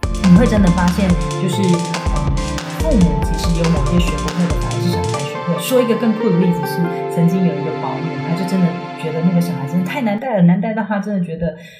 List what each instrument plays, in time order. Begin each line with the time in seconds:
0.03 808-style bass D2, string section D3 C4 F4 A4, grand piano F3, harp D5, kick, closed hi-hat
0.15 closed hi-hat
0.24 808-style bass F2, grand piano F3, harp C5, clap, closed hi-hat
0.36 808-style bass A2, kick, closed hi-hat
0.46 grand piano F3, harp D5, closed hi-hat
0.57 808-style bass D2, kick
0.67 808-style bass D2, grand piano D4, harp C5, closed hi-hat
0.78 closed hi-hat
0.88 grand piano F3, clap, closed hi-hat
1.00 closed hi-hat
1.09 808-style bass D3, grand piano F3, harp C5, kick, closed hi-hat
1.21 closed hi-hat
1.31 grand piano F4, closed hi-hat
1.52 808-style bass A2, grand piano F3, harp A4
1.63 808-style bass D3, closed hi-hat
1.69 closed hi-hat
1.73 grand piano E3, string section C4 E4 G4, harp D5, closed hi-hat
1.79 closed hi-hat
1.85 closed hi-hat
1.95 grand piano E3, harp C5, clap, closed hi-hat
2.06 808-style bass C2, kick, closed hi-hat
2.16 grand piano E3, harp D5, closed hi-hat
2.27 808-style bass C2, kick
2.37 grand piano D4, harp C5, open hi-hat
2.48 closed hi-hat
2.58 grand piano E3, clap, closed hi-hat
2.70 closed hi-hat
2.80 808-style bass C2, grand piano E3, harp A#4, kick, closed hi-hat
2.91 closed hi-hat
3.01 808-style bass C2, grand piano E4, harp A4, kick, closed hi-hat
3.22 808-style bass C2, grand piano E3, harp G4, kick
3.34 closed hi-hat
3.39 closed hi-hat
3.44 808-style bass A#1, grand piano F3, string section A#3 F4 A4, harp D5, kick, closed hi-hat
3.49 closed hi-hat
3.55 closed hi-hat
3.65 grand piano F3, harp C5, clap, closed hi-hat
3.76 808-style bass A#2, kick, closed hi-hat
3.86 grand piano F3, harp D5, closed hi-hat
3.98 808-style bass A#1, kick
4.07 808-style bass A#1, grand piano D4, harp C5, closed hi-hat
4.18 closed hi-hat
4.29 grand piano F3, clap, closed hi-hat
4.40 closed hi-hat
4.50 808-style bass A#2, harp C5, kick, closed hi-hat
4.61 closed hi-hat
4.71 grand piano F4, closed hi-hat
4.92 808-style bass F2, grand piano F3, harp A4
5.04 808-style bass A#2, closed hi-hat
5.09 closed hi-hat
5.14 string section G4, harp D5, closed hi-hat
5.19 closed hi-hat
5.35 harp C5
5.56 harp D5
5.78 harp C5
6.20 harp A#4
6.42 harp A4
6.63 harp G4
6.84 string section D3 C4 F4 A4, harp F4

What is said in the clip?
你会真的发现，就是呃，父母其实有某些学不会的，反而是小孩学会。说一个更酷的例子是，曾经有一个保姆，他就真的觉得那个小孩真的太难带了，难带到他真的觉得